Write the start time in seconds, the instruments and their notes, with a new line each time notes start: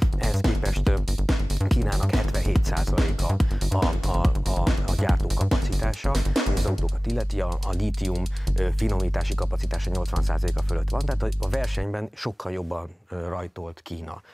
0.02 kick, closed hi-hat
0.13 analog synth bass G1, closed hi-hat
0.23 analog synth bass G1, open hi-hat
0.34 analog synth bass G2, closed hi-hat
0.44 kick, snare, closed hi-hat
0.55 analog synth bass G1, closed hi-hat
0.65 analog synth bass G1, open hi-hat
0.76 analog synth bass G1, closed hi-hat
0.87 kick, closed hi-hat
0.97 analog synth bass G1, closed hi-hat
1.08 analog synth bass G1, open hi-hat
1.18 analog synth bass G1, closed hi-hat
1.29 kick, snare, closed hi-hat
1.39 analog synth bass G1, closed hi-hat
1.50 analog synth bass G1, open hi-hat
1.61 analog synth bass G2, closed hi-hat
1.71 kick, closed hi-hat
1.82 analog synth bass G1, closed hi-hat
1.92 analog synth bass G1, open hi-hat
2.03 analog synth bass G2, closed hi-hat
2.13 kick, snare, closed hi-hat
2.24 analog synth bass G1, closed hi-hat
2.34 analog synth bass G1, open hi-hat
2.45 analog synth bass G1, closed hi-hat
2.56 kick, closed hi-hat
2.66 analog synth bass G1, closed hi-hat
2.77 analog synth bass G1, open hi-hat
2.87 analog synth bass G1, closed hi-hat
2.98 kick, snare, closed hi-hat
3.08 analog synth bass G1, closed hi-hat
3.19 analog synth bass G1, open hi-hat
3.30 analog synth bass G2, closed hi-hat
3.40 kick, closed hi-hat
3.51 analog synth bass G1, closed hi-hat
3.61 analog synth bass G1, open hi-hat
3.72 analog synth bass G2, closed hi-hat
3.82 kick, snare, closed hi-hat
3.93 analog synth bass G1, closed hi-hat
4.03 analog synth bass G1, open hi-hat
4.14 analog synth bass G1, closed hi-hat
4.25 kick, closed hi-hat
4.35 analog synth bass G1, closed hi-hat
4.46 analog synth bass G1, open hi-hat
4.56 analog synth bass G1, closed hi-hat
4.67 kick, snare, closed hi-hat
4.77 analog synth bass G1, closed hi-hat
4.88 analog synth bass G1, open hi-hat
4.99 analog synth bass G2, closed hi-hat
5.09 kick, closed hi-hat
5.20 analog synth bass G1, closed hi-hat
5.30 analog synth bass G1, open hi-hat
5.41 analog synth bass G2, closed hi-hat
5.51 kick, snare, closed hi-hat
5.62 analog synth bass G1, closed hi-hat
5.72 analog synth bass G1, open hi-hat
5.83 analog synth bass G1, closed hi-hat
5.94 closed hi-hat
6.04 analog synth bass G1, closed hi-hat
6.15 analog synth bass G1, snare, open hi-hat
6.25 analog synth bass G1, closed hi-hat
6.36 snare, closed hi-hat
6.46 analog synth bass G1, closed hi-hat
6.57 analog synth bass G1, open hi-hat
6.68 analog synth bass G2, closed hi-hat
6.78 analog synth bass G1, closed hi-hat
6.89 closed hi-hat
7.10 closed hi-hat
7.20 closed hi-hat
7.31 closed hi-hat
7.52 closed hi-hat
7.63 closed hi-hat
7.73 closed hi-hat
7.94 closed hi-hat
8.05 closed hi-hat
8.15 closed hi-hat
8.26 closed hi-hat
8.37 closed hi-hat
8.47 analog synth bass G1, closed hi-hat
8.58 closed hi-hat
8.79 closed hi-hat
8.89 closed hi-hat
9.00 closed hi-hat
9.21 closed hi-hat
9.32 closed hi-hat
9.42 closed hi-hat
9.63 closed hi-hat
9.74 closed hi-hat
9.84 closed hi-hat
9.95 closed hi-hat
10.06 closed hi-hat
10.16 analog synth bass G1, closed hi-hat
10.27 closed hi-hat
10.48 closed hi-hat
10.58 closed hi-hat
10.69 closed hi-hat
10.90 closed hi-hat
11.01 closed hi-hat
11.11 closed hi-hat
11.32 closed hi-hat
11.43 closed hi-hat
11.54 closed hi-hat
11.64 closed hi-hat
11.75 closed hi-hat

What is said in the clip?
Ehhez képest Kínának 77%-a a, a, a, a gyártókapacitása, ami az autókat illeti, a, a lítium finomítási kapacitása 80%-a fölött van, tehát a versenyben sokkal jobban rajtolt Kína.